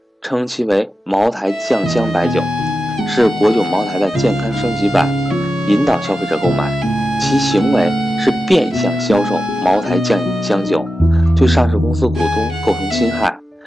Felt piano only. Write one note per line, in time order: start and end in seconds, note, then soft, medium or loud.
1.83 4.10 E2 soft
2.22 3.71 B2 soft
2.59 4.09 D#3 soft
2.98 4.10 G#3 soft
4.15 6.39 C#2 soft
4.53 6.01 G#2 soft
4.92 6.40 C#3 soft
5.31 6.41 F3 soft
6.44 8.68 C#2 soft
6.83 8.30 A2 soft
7.22 8.69 C#3 soft
7.61 8.70 A3 soft
8.73 9.83 B2 soft
9.10 9.84 G#3 soft
9.48 9.85 G#4 soft
9.86 10.98 B2 soft
10.25 11.00 F#3 soft
10.64 11.01 D#4 soft
11.02 13.26 E3 soft
11.39 12.88 B3 soft
11.78 13.26 D#3 soft
12.16 13.26 G#4 soft
12.91 13.26 B3 soft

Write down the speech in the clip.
称其为茅台酱香白酒，是国酒茅台的健康升级版，引导消费者购买。其行为是变相销售茅台酱香酒，对上市公司股东构成侵害。